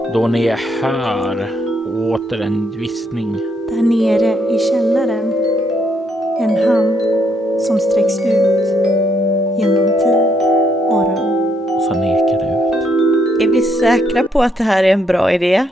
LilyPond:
\new Staff \with { instrumentName = "Vibraphone" } { \time 6/8 \key e \minor \tempo 4. = 76 << { g'4 a'8 b'4 fis'8 | e'2~ e'8 r8 | g'4 a'16 cis''16 b'4 cis''8 | c''8 d''16 c''16 b'16 d''16 e''8. fis''16 e''16 d''16 |
cis''16 a'16 b'8 a'4~ a'16 cis''16 b'8~ | b'16 cis''16 b'16 g'16 a'8 d''4. | b'16 d''16 e''16 fis''16 g''8 fis''4 a''8 | g''4 fis''8 e''4. |
g'16 e'16 fis'16 g'16 a'8 b'8 a'16 g'16 fis'16 d'16 | } \\ { c'8 e'8 <e' b'>8 b8 e'8 <e' a'>8 | r8 g'8 a'8 g'8 a'8 g'8 | <e' fis' b'>4. <e' fis'>4. | <e' fis' d''>2. |
<a e' b'>2. | <g fis' b'>4. <g fis' b'>4. | <e' g' d''>4. <e' g' d''>4. | <e' g' c''>4. <e' g' c''>4. |
<c' e' b'>4. <b e' a'>4. | } >> }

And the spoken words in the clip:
Då ni hör åter en viskning. Där nere i källaren En hand som sträcks ut genom tid och rum. Och sen ekar det ut. Är vi säkra på att det här är en bra idé?